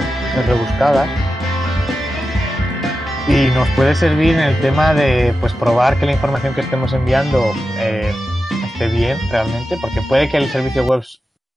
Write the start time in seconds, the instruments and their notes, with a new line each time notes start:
Already playing: clean electric guitar E3, lead electric guitar E4, tonewheel organ G4 C5 E5 C6
0.00 picked electric bass C2, clean electric guitar G3 C4 E4, snare
0.22 clean electric guitar G3 C4 E4, low conga
0.33 picked electric bass A2, high conga
0.46 clean electric guitar C3 E3 G3 C4 E4, kick, crash
0.58 picked electric bass A2
0.69 clean electric guitar G3 C4 E4, kick
0.81 high conga
0.93 picked electric bass C2, clean electric guitar E3 G3 C4 E4, snare, crash
1.16 picked electric bass F2, clean electric guitar F2 C3 F3 A3 C4 F4, tonewheel organ A4 C5 A5 C6, kick, low conga
1.40 clean electric guitar F2 C3 F3 A3 C4 F4, picked electric bass F2, lead electric guitar C4, crash, low conga
1.64 clean electric guitar F3 A3 C4 F4, lead electric guitar D4, high conga
1.76 picked electric bass D2, kick
1.87 clean electric guitar F3 A3 C4 F4, snare, crash
1.99 picked electric bass D2, snare
2.11 clean electric guitar F3 A3 C4 F4, lead electric guitar E4, low conga
2.22 high conga
2.34 clean electric guitar F2 C3 F3 A3 C4 F4, picked electric bass F3, kick, crash
2.57 picked electric bass F3, clean electric guitar F3 A3 C4 F4, kick
2.70 high conga
2.81 clean electric guitar F3 A3 C4 F4, lead electric guitar F4, snare, crash
2.93 picked electric bass D2
3.06 lead electric guitar G4, tonewheel organ G5
3.18 picked electric bass D2
3.28 clean electric guitar F2 C3 F3 A3 C4 F4, lead electric guitar A4, kick, crash, low conga
3.52 picked electric bass C2, clean electric guitar F3 A3 C4 F4, high conga
3.65 kick
3.77 picked electric bass F2, clean electric guitar F3 A3 C4 F4, snare, crash
4.00 clean electric guitar F3 A3 C4 F4
4.12 picked electric bass D3, high conga
4.24 clean electric guitar F2 C3 F3 A3 C4 F4, kick, high tom, high conga
4.36 picked electric bass D3, snare
4.48 clean electric guitar F3 A3 C4 F4, mid tom
4.59 snare, high conga
4.71 clean electric guitar F3 A3 C4 F4, picked electric bass F3, mid tom
4.83 kick, high conga
4.95 picked electric bass F3, snare
5.07 kick
5.19 picked electric bass F2, clean electric guitar F2, tonewheel organ A4 C5 F5 C6, kick, ride
5.43 clean electric guitar C3, kick, ride
5.54 high conga
5.66 clean electric guitar A3, snare, ride
5.78 high conga
5.89 picked electric bass F2, clean electric guitar F4, kick, ride, low conga
6.13 picked electric bass A2, clean electric guitar C4, kick, ride
6.25 snare, high conga
6.36 picked electric bass D2, clean electric guitar A3, ride
6.49 low conga
6.59 picked electric bass F3, clean electric guitar C4, snare
6.83 clean electric guitar F3, mid tom, high conga, low conga
6.95 picked electric bass F2, floor tom
7.07 picked electric bass G2, lead electric guitar G4, kick, crash
7.21 picked electric bass A#2
7.31 picked electric bass G2, lead electric guitar C5, kick
7.55 lead electric guitar A#4, snare, open hi-hat
7.80 lead electric guitar D#5
8.02 lead electric guitar D5, kick, open hi-hat
8.27 picked electric bass F2
8.50 picked electric bass G3, lead electric guitar C5, snare, open hi-hat
8.62 lead electric guitar A#4
8.75 picked electric bass F2, lead electric guitar A4
8.97 picked electric bass D#2, lead electric guitar A#4, kick, open hi-hat
9.10 picked electric bass G2
9.22 picked electric bass D#2, kick
9.46 snare, open hi-hat
9.93 kick, open hi-hat
10.16 picked electric bass C2
10.40 picked electric bass D#3, lead electric guitar G4, snare, open hi-hat
10.64 picked electric bass C2